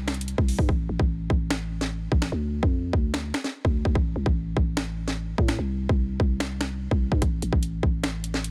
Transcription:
0.00 0.35 C2 loud
0.08 finger snap medium
0.08 snare medium
0.08 closed hi-hat soft
0.14 closed hi-hat medium
0.21 closed hi-hat medium
0.28 closed hi-hat medium
0.38 0.58 C2 loud
0.38 kick medium
0.48 open hi-hat medium
0.59 0.68 G2 loud
0.59 kick loud
0.69 0.88 A1 loud
0.69 kick loud
0.89 0.99 A1 loud
0.99 1.29 A1 loud
0.99 kick loud
1.30 2.08 A1 loud
1.30 kick medium
1.50 finger snap medium
1.50 snare loud
1.81 snare medium
2.12 2.31 A1 loud
2.12 kick loud
2.22 finger snap medium
2.22 snare medium
2.32 2.61 D2 loud
2.63 2.92 F2 loud
2.63 kick loud
2.93 3.33 D2 loud
2.93 kick medium
3.14 finger snap medium
3.14 snare loud
3.34 finger snap medium
3.34 snare medium
3.44 snare medium
3.65 3.84 D2 loud
3.65 kick medium
3.85 3.95 D2 loud
3.85 kick loud
3.95 4.15 A1 loud
3.95 kick loud
4.16 4.26 C2 loud
4.26 4.55 A1 loud
4.26 kick medium
4.57 5.35 A1 loud
4.57 kick medium
4.77 finger snap medium
4.77 snare loud
5.08 snare medium
5.38 5.58 A2 loud
5.38 kick loud
5.48 finger snap medium
5.48 snare medium
5.59 5.88 C2 loud
5.89 6.19 C2 loud
5.89 kick loud
6.20 6.88 C2 loud
6.20 kick medium
6.40 finger snap medium
6.40 snare loud
6.61 finger snap medium
6.61 snare medium
6.91 7.11 C2 loud
6.91 kick medium
7.12 7.21 G2 loud
7.12 kick loud
7.22 7.41 A1 loud
7.22 kick loud
7.22 closed hi-hat medium
7.42 7.52 A1 loud
7.42 closed hi-hat medium
7.53 7.82 A1 loud
7.53 kick loud
7.63 closed hi-hat medium
7.83 8.51 A1 loud
7.83 kick medium
8.04 finger snap medium
8.04 snare loud
8.04 closed hi-hat medium
8.24 closed hi-hat medium
8.34 snare medium
8.44 closed hi-hat medium

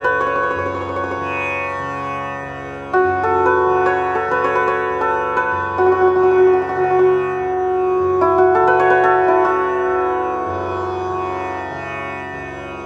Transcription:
0.00 2.42 C#2 medium
0.00 0.54 F#2 medium
0.00 1.17 C#3 medium
0.00 1.29 A4 medium
0.00 0.20 C#5 medium
0.04 2.76 B4 medium
0.21 0.26 C#5 medium
0.27 0.35 C#5 medium
0.36 0.43 C#5 medium
0.43 0.50 C#5 medium
0.51 3.03 F#2 medium
0.51 0.58 C#5 medium
0.59 0.66 C#5 medium
0.66 0.74 C#5 medium
0.75 0.81 C#5 soft
0.81 0.89 C#5 medium
0.89 0.96 C#5 soft
0.96 1.03 C#5 medium
1.04 1.11 C#5 medium
1.11 3.66 C#5 medium
1.17 1.79 C#3 medium
1.79 3.66 C#3 medium
2.42 4.89 C#2 medium
2.93 5.78 F#4 medium
3.03 5.50 F#2 medium
3.23 4.15 A4 medium
3.46 4.31 B4 medium
3.66 4.28 C#3 medium
3.86 4.44 C#5 medium
4.15 5.01 A4 medium
4.28 6.15 C#3 medium
4.28 4.55 B4 medium
4.44 4.67 C#5 medium
4.55 5.36 B4 medium
4.68 7.23 C#5 medium
4.89 7.38 C#2 medium
5.01 7.92 A4 medium
5.37 8.08 B4 medium
5.51 7.98 F#2 medium
5.78 5.86 F#4 medium
5.86 5.92 F#4 soft
5.92 6.01 F#4 medium
6.01 6.07 F#4 soft
6.08 6.15 F#4 soft
6.15 6.76 C#3 medium
6.15 6.23 F#4 soft
6.23 6.31 F#4 soft
6.31 6.38 F#4 soft
6.38 6.47 F#4 soft
6.47 6.53 F#4 soft
6.53 6.61 F#4 soft
6.62 6.69 F#4 soft
6.69 6.76 F#4 soft
6.76 8.62 C#3 medium
6.76 6.83 F#4 soft
6.84 6.90 F#4 soft
6.91 6.99 F#4 soft
6.99 8.38 F#4 medium
7.39 9.85 C#2 medium
7.99 10.46 F#2 medium
8.21 9.28 E4 medium
8.38 9.44 F#4 medium
8.55 9.03 A4 medium
8.62 9.23 C#3 medium
8.67 8.90 B4 medium
8.80 11.34 C#5 medium
8.90 11.62 B4 medium
9.04 11.95 A4 medium
9.23 11.09 C#3 medium
9.28 12.74 E4 medium
9.45 12.70 F#4 medium
9.86 12.32 C#2 medium
10.46 12.86 F#2 medium
11.09 11.70 C#3 medium
11.70 12.86 C#3 medium
12.33 12.86 C#2 medium

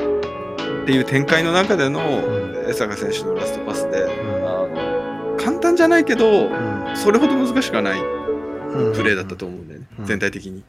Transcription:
0.00 0.57 E3 medium
0.00 1.95 F#3 medium
0.00 0.26 B3 medium
0.00 0.24 D4 medium
0.00 0.54 D4 medium
0.00 0.61 D4 medium
0.00 0.60 F#4 medium
0.00 0.24 G#4 medium
0.00 0.59 G#4 medium
0.00 0.62 G#4 medium
0.00 0.23 C#5 medium
0.00 0.60 C#5 medium
0.00 0.58 D5 medium
0.23 0.52 B1 loud
0.23 0.58 D4 soft
0.23 0.59 G#4 soft
0.23 0.58 C#5 medium
0.23 kick loud
0.23 closed hi-hat medium
0.57 0.86 A1 medium
0.57 1.27 A3 medium
0.57 1.97 A3 medium
0.57 0.87 C#4 medium
0.57 1.96 C#4 medium
0.57 1.28 C#4 medium
0.57 0.88 E4 medium
0.57 0.88 G#4 medium
0.57 1.64 A4 medium
0.57 0.88 B4 medium
0.57 1.30 B4 medium
0.57 closed hi-hat medium
0.92 1.21 E2 medium
0.92 1.61 C#4 medium
0.92 1.61 E4 medium
0.92 1.62 C#5 medium
0.92 1.62 G#5 medium
0.92 kick medium
0.92 closed hi-hat medium
1.27 1.56 C#2 medium
1.27 1.97 A3 medium
1.27 1.98 C#4 medium
1.27 1.99 B4 medium
1.27 snare loud
1.27 closed hi-hat medium
1.63 1.91 G#1 medium
1.63 snare soft
1.63 closed hi-hat medium
1.96 2.99 A1 loud
1.96 2.33 A3 medium
1.96 9.08 A3 medium
1.96 7.18 B3 medium
1.96 2.91 C#4 medium
1.96 2.33 C#4 medium
1.96 7.18 C#4 loud
1.96 2.91 E4 medium
1.96 2.91 G#4 medium
1.96 2.33 G#4 medium
1.96 2.92 B4 medium
1.96 2.31 B4 medium
1.96 2.72 B4 loud
2.33 3.37 C#4 soft
2.33 3.39 B4 soft
2.70 3.42 A4 loud
3.03 3.47 C#2 medium
3.36 4.06 A3 medium
3.36 4.07 C#4 medium
3.36 4.07 G#4 medium
3.36 4.09 B4 medium
3.40 3.74 C#5 loud
3.71 4.00 A1 loud
3.71 4.40 C#4 medium
3.71 4.40 E4 medium
3.71 4.41 G#4 medium
3.71 4.41 C#5 medium
3.71 4.81 C#5 loud
4.06 4.35 B1 medium
4.06 4.75 A3 medium
4.06 4.77 C#4 medium
4.06 4.78 G#4 medium
4.06 4.78 B4 medium
4.42 4.70 G#1 medium
4.75 5.05 A1 loud
4.75 6.15 A3 medium
4.75 5.70 C#4 medium
4.75 6.17 C#4 medium
4.75 5.70 E4 medium
4.75 5.71 B4 medium
4.75 5.71 G#5 medium
4.80 5.13 B4 loud
4.80 6.19 B4 medium
5.11 5.56 A1 medium
5.11 7.19 A4 loud
5.82 6.10 A1 medium
6.16 6.45 E2 medium
6.16 6.85 A3 medium
6.16 6.86 C#4 medium
6.16 6.88 B4 medium
6.51 6.79 C#2 medium
6.51 7.20 C#4 medium
6.51 7.20 E4 medium
6.51 7.21 B4 loud
6.51 7.20 G#5 medium
6.86 7.14 G#1 medium
6.86 7.21 A3 medium
6.86 7.22 C#4 medium
6.86 7.21 B4 medium
7.20 8.33 B1 loud
7.20 9.08 B3 medium
7.20 7.94 B3 medium
7.20 8.34 D4 medium
7.20 9.08 D4 loud
7.20 7.94 D4 medium
7.20 8.35 F#4 medium
7.20 7.91 A4 medium
7.20 8.35 A4 medium
7.20 7.91 C#5 medium
7.20 8.36 C#5 medium
7.58 8.29 B4 loud
7.91 8.96 D4 soft
7.91 8.97 A4 soft
7.91 8.99 C#5 medium
8.27 8.99 A4 loud
8.61 9.06 D2 medium
8.96 9.08 B3 medium
8.96 9.08 D4 medium
8.96 9.08 A4 medium
8.96 9.08 C#5 loud
8.96 9.08 C#5 medium

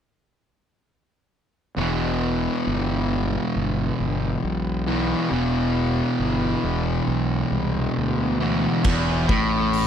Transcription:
1.77 2.46 E1 medium
1.77 4.90 E2 medium
1.77 4.86 B2 loud
1.77 4.87 E3 loud
2.67 3.36 G1 medium
3.56 3.90 G1 medium
4.00 4.34 G1 medium
4.44 5.13 B1 medium
4.87 5.29 E2 medium
4.87 5.30 B2 medium
4.87 5.33 E3 medium
5.30 6.00 E1 medium
5.30 8.37 E2 medium
5.30 8.38 B2 loud
5.30 8.39 E3 medium
6.19 6.54 G1 medium
6.64 6.99 E1 medium
7.07 7.42 B1 medium
7.51 7.86 C2 medium
7.97 8.66 D2 medium
8.40 8.84 E2 medium
8.40 8.83 B2 medium
8.40 8.82 E3 medium
8.84 9.26 E1 medium
8.84 9.28 E2 loud
8.84 kick loud
8.84 crash loud
9.28 9.87 A1 medium
9.28 9.87 A2 loud
9.28 kick loud
9.73 open hi-hat medium

